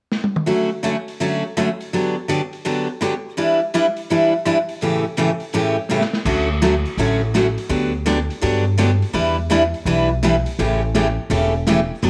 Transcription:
0.12 snare
0.24 high tom
0.36 mid tom
0.46 D3 F#3 A3 C#4 F#4, open hi-hat
0.83 D3 F#3 A3 C#4 F#4, closed hi-hat
1.08 open hi-hat
1.20 D3 F#3 A3 C#4 F#4, open hi-hat
1.57 D3 F#3 A3 C#4 F#4, cross-stick, closed hi-hat
1.80 open hi-hat
1.93 D3 F#3 B3 D4 G4, open hi-hat
2.28 D3 F#3 B3 D4 G4, closed hi-hat
2.53 open hi-hat
2.65 D3 F#3 B3 D4 G4, open hi-hat
3.01 D3 F#3 B3 D4 G4, cross-stick, closed hi-hat
3.37 E3 G3 D4 E4 B4, open hi-hat
3.74 E3 G3 D4 E4 B4, closed hi-hat
3.96 open hi-hat
4.10 E3 G3 D4 E4 B4, open hi-hat
4.45 E3 G3 D4 E4 B4, cross-stick, closed hi-hat
4.69 open hi-hat
4.81 A2 C#3 E3 A3 C#4 G4, open hi-hat
5.17 A2 C#3 E3 A3 C#4 G4, closed hi-hat
5.40 open hi-hat
5.53 A2 C#3 E3 A3 C#4 G4, open hi-hat
5.89 A2 C#3 E3 A3 C#4 G4, high tom
6.01 snare
6.13 snare
6.25 D2 D3 F#3 A3 C#4 F#4, kick, crash
6.62 D3 F#3 A3 C#4 F#4, snare, closed hi-hat
6.85 open hi-hat
6.97 A1 D3 F#3 A3 C#4 F#4, open hi-hat
7.34 D3 F#3 A3 C#4 F#4, snare, closed hi-hat
7.58 open hi-hat
7.69 D2 D3 F#3 B3 D4 G4, open hi-hat
8.06 D3 F#3 B3 D4 G4, snare, closed hi-hat
8.30 open hi-hat
8.41 G2 D3 F#3 B3 D4 G4, open hi-hat
8.78 D3 F#3 B3 D4 G4, snare, closed hi-hat
9.02 open hi-hat
9.13 E2 E3 G3 D4 E4 B4, open hi-hat
9.50 E3 G3 D4 E4 B4, snare, closed hi-hat
9.74 open hi-hat
9.85 B1 E3 G3 D4 E4 B4, open hi-hat
10.23 E3 G3 D4 E4 B4, snare, closed hi-hat
10.46 open hi-hat
10.59 A1 C#3 E3 A3 C#4 G4, open hi-hat
10.95 C#3 E3 A3 C#4 G4, snare, closed hi-hat
11.30 E1 C#3 E3 A3 C#4 G4, open hi-hat
11.67 C#3 E3 A3 C#4 G4, snare, closed hi-hat
12.02 G1 D3 F#3 B3 D4 G4, open hi-hat

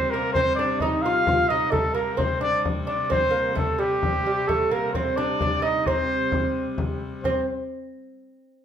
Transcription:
Already playing: C3 G3 C4 C5
0.10 A#3 A#4, frame drum
0.33 C4 C5, frame drum
0.55 D4 D5
0.80 D#4 D#5, frame drum
1.02 F4 F5, frame drum
1.27 F4, frame drum
1.49 D#4 D#5
1.71 C3 G3 A3 A4, frame drum
1.94 A#3 A#4, frame drum
2.17 C4 C5, frame drum
2.41 D4 D5
2.65 frame drum
2.87 D4 D5, frame drum
3.10 C4 C5, frame drum
3.31 A#3
3.35 frame drum
3.55 A3 A4, frame drum
3.79 G3 G4
4.03 frame drum
4.26 G3, frame drum
4.48 A3 A4, frame drum
4.71 A#3 A#4, frame drum
4.93 C4 C5, frame drum
5.16 D4 D5
5.41 D4, frame drum
5.62 D#4 D#5, frame drum
5.86 C4 C5, frame drum
6.32 frame drum
6.78 frame drum
7.23 C4 C5, frame drum

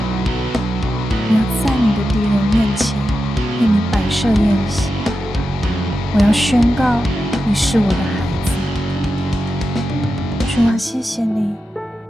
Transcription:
Already playing: B1 B2 F#3
0.03 B2 F#3
0.11 B2 F#3
0.19 B2 F#3
0.26 B2 F#3 B3, kick
0.35 B2 F#3
0.42 B2 F#3
0.50 B2 F#3
0.54 B1 B2, snare, china
0.59 F#3
0.65 B2 F#3
0.73 B2 F#3
0.80 B1 B2 F#3, kick
0.90 B2 F#3
0.97 B2 F#3
1.04 B2 F#3
1.10 A2 B2 F#3 B3, kick, china
1.20 B2 F#3
1.28 B2 F#3
1.35 B2 F#3
1.40 B1 B2
1.44 F#3
1.51 B2 F#3
1.59 B2 F#3
1.67 C#2 C#3 F3 G#3 C#4, kick, china
1.74 C#3 F3
1.83 C#3 F3
1.89 C#3 F3
1.96 C#2 C#3 F3 G#3
2.06 C#3 F3
2.10 C#3, kick
2.15 F3
2.21 C#3 F3 G#3, china
2.25 C#2 C#3
2.31 F3
2.36 C#3 F3
2.45 C#3 F3
2.52 C#3 F3 G#3 C#4, kick
2.61 C#3 F3
2.69 C#3 F3
2.76 C#3 F3
2.80 C#2 C#3 G#3, snare, china
2.85 F3
2.91 C#3 F3
3.00 C#3 F3
3.08 C#2 C#3 F3 G#3, kick
3.15 C#3 F3
3.23 C#3 F3
3.31 C#3 F3
3.37 B2 C#3 F3 G#3 C#4, kick, china
3.47 C#3 F3
3.54 C#3 F3
3.62 C#3 F3
3.67 F2 C#3 G#3
3.71 F3
3.77 C#3 F3
3.85 C#3 F3
3.93 F#1 F#2 C#3 F#3, kick, china
4.00 F#2 C#3
4.10 F#2 C#3
4.17 F#2 C#3
4.22 F#1 F#2 C#3
4.32 F#2 C#3, kick
4.41 F#2 C#3
4.47 F#1 F#2 C#3, china
4.56 F#2 C#3
4.63 F#2 C#3
4.70 F#2 C#3
4.78 F#2 C#3 F#3, kick
4.86 F#2 C#3
4.95 F#2 C#3
5.01 F#2 C#3
5.06 F#1 F#2 C#3, snare, china
5.11 F#2 C#3
5.19 F#2 C#3
5.26 F#2 C#3
5.33 F#1 F#2 C#3, kick
5.41 F#2 C#3
5.49 F#2 C#3
5.57 F#2 C#3
5.63 F2 F#2 C#3 F#3, kick, china
5.72 F#2 C#3
5.79 F#2 C#3
5.88 F#1 F#2 C#3
5.96 F#2 C#3
6.04 F#2 C#3
6.12 F#2 C#3
6.19 F#1 F#2 C#3 F#3, kick, china
6.27 F#2 C#3
6.35 F#2 C#3
6.44 F#2 C#3
6.48 F#1 F#2
6.53 C#3
6.59 F#2 C#3, kick
6.67 F#2 C#3
6.74 F#1 F#2 C#3, china
6.82 F#2 C#3
6.90 F#2 C#3
6.99 F#2 C#3
7.05 F#2 C#3 F#3, kick
7.13 F#2 C#3
7.21 F#2 C#3
7.28 F#2 C#3
7.33 F#1 F#2 C#3, snare, china
7.39 C#3
7.43 F#2 C#3
7.52 F#2 C#3
7.60 F#1 F#2 C#3, kick
7.68 F#2 C#3
7.75 F#2 C#3
7.83 F#2 C#3
7.90 F2 F#2 C#3 F#3, kick, snare
7.99 F#2 C#3
8.04 F#2, high tom
8.09 C#3
8.14 F#2 C#3
8.18 F#1, mid tom
8.23 F#2 C#3
8.30 F#2 C#3, floor tom
8.38 F#2 C#3
8.46 F#1 F#2 C#3, kick, crash
8.51 F#3
8.76 kick, crash
8.90 crash
9.04 kick, crash
9.18 crash
9.33 kick, crash
9.47 crash
9.61 kick, crash
9.76 snare
9.90 high tom
10.03 mid tom
10.18 mid tom
10.32 floor tom
10.40 F#1 F#2 C#3 F#3, kick, snare, crash

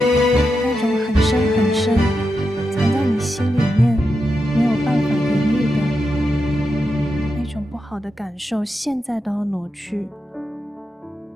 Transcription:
Already playing: B3 B4 B5
0.13 D2 D3 D4 A4 F5
0.33 D2 D3 D4 D5 A5, taiko
0.74 A3 A4 A5
1.14 G1 G2 D3 A3 D4 A4 D5 A5 B5, taiko
1.34 G2 D3 D4 B4 G5
1.55 G1 G2 D3 D4 G4 D5
1.75 G2 D3 D4 B4 G5
1.95 G1 G2 D3 G3 D4 G4 D5 G5 B5, taiko
2.15 G2 D3 D4 B4 G5
2.35 G1 G2 D3 D4 G4 D5
2.55 G2 D3 D4 B4 G5
2.75 G1 G2 D3 D4 D5 B5
2.96 G2 D3 D4 B4 G5
3.17 G1 G2 D3 D4 G4 D5
3.37 G2 D3 D4 B4 G5
3.56 G1 G2 D3 D4 D5 B5, taiko mid
3.78 taiko low-mid
3.97 D2 D3 D4 F4 D5 A5, taiko
4.04 D3
4.10 D3
4.16 D3
4.23 D3
4.29 D3
4.36 D3
4.42 D3
4.49 D3
4.56 D3
4.62 D3
4.68 D3
4.75 D3
4.82 D3
4.89 D3
4.95 D3
5.02 D3
5.08 D3
5.14 D3
5.21 D3
5.28 D3
5.35 D3
5.41 D3
5.47 D3
5.55 D3
5.61 D3
5.67 D3
5.74 D3
5.81 D3
5.88 D3
5.94 D3
6.01 D3
6.08 D3
6.14 D3
6.20 D3
6.27 D3
6.34 D3
6.40 D3
6.47 D3
6.53 D3
6.59 D3
6.65 D3
6.72 D3
6.79 D3
6.86 D3
6.92 D3
6.99 D3
7.05 D3
7.11 D3
7.18 D3
7.24 D3

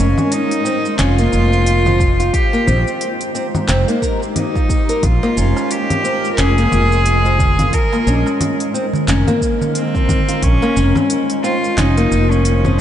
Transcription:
Already playing: F1 G#3 C#4 F4 C5
0.18 low conga, shaker
0.32 D#4, open hi-hat, shaker
0.51 open hi-hat, shaker
0.65 C4, shaker
0.85 shaker
0.99 F1 C#4 F4, clap, open hi-hat, low conga, shaker
1.18 A#3, open hi-hat, shaker
1.32 F1, shaker
1.53 shaker
1.66 open hi-hat, shaker
1.86 F3, low conga, shaker
2.00 kick, shaker
2.20 F4, open hi-hat, shaker
2.33 G#3 D#4 G4, kick, open hi-hat, shaker
2.53 A#3, shaker
2.67 A#1 C4, low conga, shaker
2.88 shaker
3.01 open hi-hat, shaker
3.21 open hi-hat, shaker
3.35 C4, shaker
3.55 low conga, shaker
3.68 F1 C4, clap, open hi-hat, shaker
3.88 A#3, open hi-hat, shaker
4.02 A#4, kick, shaker
4.23 shaker
4.36 D#4, open hi-hat, low conga, shaker
4.55 F4, kick, shaker
4.69 kick, shaker
4.89 A#4, open hi-hat, shaker
5.03 A#1 G#3 F4 A#4, kick, open hi-hat, low conga, shaker
5.23 A#3, darbuka ka, darbuka tek, shaker
5.37 F1 C#4, shaker
5.56 darbuka ka, darbuka tek, shaker
5.71 G4, open hi-hat, shaker
5.90 open hi-hat, low conga, shaker
6.04 C4, darbuka ka, shaker
6.25 shaker
6.32 A#4
6.38 F1 C#4 G#4, clap, open hi-hat, shaker
6.58 A#3, open hi-hat, darbuka ka, shaker
6.72 F1, low conga, shaker
6.92 shaker
7.06 open hi-hat, shaker
7.25 F3, shaker
7.39 kick, darbuka dum, shaker
7.59 F4, open hi-hat, low conga, shaker
7.73 D#4 A#4, kick, open hi-hat, shaker
7.92 A#3, darbuka ka, darbuka tek, shaker
8.07 A#1 C#4, shaker
8.26 darbuka ka, darbuka tek, shaker
8.41 open hi-hat, low conga, shaker
8.60 open hi-hat, shaker
8.74 C4, shaker
8.93 darbuka dum, shaker
9.08 F1 C#4, clap, open hi-hat, shaker
9.27 A#3, open hi-hat, low conga, shaker
9.41 kick, darbuka tek, shaker
9.61 darbuka dum, shaker
9.75 C4, open hi-hat, shaker
9.95 F3, kick, shaker
10.09 kick, darbuka dum, low conga, shaker
10.28 F4, open hi-hat, shaker
10.42 A#1 C#4 F4 C5, kick, open hi-hat, shaker
10.62 A#3, darbuka ka, darbuka tek, shaker
10.76 F1 C#4, shaker
10.95 darbuka ka, darbuka tek, low conga, shaker
11.10 open hi-hat, shaker
11.30 open hi-hat, shaker
11.44 C4 F4, darbuka ka, shaker
11.64 shaker
11.77 F1 C#4 D#4, clap, open hi-hat, low conga, shaker
11.97 A#3, open hi-hat, darbuka ka, shaker
12.11 F1, darbuka ka, shaker
12.31 C#4, shaker
12.45 open hi-hat, shaker
12.65 F3, low conga, shaker

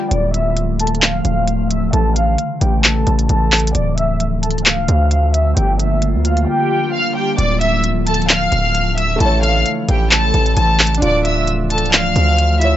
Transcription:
0.11 D1 D3 F3 A3 D5 D6, closed hi-hat
0.34 E5 E6, closed hi-hat
0.57 closed hi-hat
0.79 A4 A5, closed hi-hat
0.87 closed hi-hat
0.95 closed hi-hat
1.02 F5 F6, clap, closed hi-hat
1.25 D1, closed hi-hat
1.48 closed hi-hat
1.71 E5 E6, closed hi-hat
1.93 A1 C#3 E3 A4 A5, closed hi-hat
2.16 F5 F6, closed hi-hat
2.38 closed hi-hat
2.61 A1 G4 G5, closed hi-hat
2.84 A4 A5, clap, closed hi-hat
3.07 A1, closed hi-hat
3.19 closed hi-hat
3.29 A1 A4 A5, closed hi-hat
3.52 clap, closed hi-hat, open hi-hat
3.60 closed hi-hat
3.67 closed hi-hat
3.74 D1 D3 F3 A3 D5 D6, closed hi-hat
3.98 E5 E6, closed hi-hat
4.20 closed hi-hat
4.43 A4 A5, closed hi-hat
4.51 closed hi-hat
4.55 C#1, closed hi-hat
4.66 F5 F6, clap, closed hi-hat
4.88 D2, closed hi-hat
5.11 closed hi-hat
5.34 E5 E6, closed hi-hat
5.56 G1 G3 A#3 F4 G4 G5, closed hi-hat
5.79 E5 E6, closed hi-hat
6.02 closed hi-hat
6.14 D2
6.25 F5 F6, closed hi-hat
6.37 closed hi-hat
6.48 G4 G5
6.93 F5 F6
7.16 G4 G5
7.38 D1 F3 A3 D5 D6, closed hi-hat
7.61 E5 E6, closed hi-hat
7.84 closed hi-hat
8.07 A4 A5, closed hi-hat
8.14 closed hi-hat
8.22 closed hi-hat
8.29 F5 F6, clap, closed hi-hat
8.52 D1, closed hi-hat
8.75 closed hi-hat
8.98 E5 E6, closed hi-hat
9.16 A3
9.20 A1 C#3 E3 E4 A4 A5, closed hi-hat
9.25 C#5
9.43 F5 F6, closed hi-hat
9.66 closed hi-hat
9.88 A1 G4 G5, closed hi-hat
10.11 A4 A5, clap, closed hi-hat
10.34 A1, closed hi-hat
10.46 closed hi-hat
10.57 A1 A4 A5, closed hi-hat
10.79 clap, closed hi-hat, open hi-hat
10.87 closed hi-hat
10.95 D4, closed hi-hat
11.02 D1 D3 F3 F4 D5 D6, closed hi-hat
11.07 D5
11.25 E5 E6, closed hi-hat
11.48 closed hi-hat
11.70 A4 A5, closed hi-hat
11.78 closed hi-hat
11.82 C#1, closed hi-hat
11.93 F5 F6, clap, closed hi-hat
12.16 D2, closed hi-hat
12.38 closed hi-hat
12.59 E4 F4 E5 E6, closed hi-hat
12.64 C#5

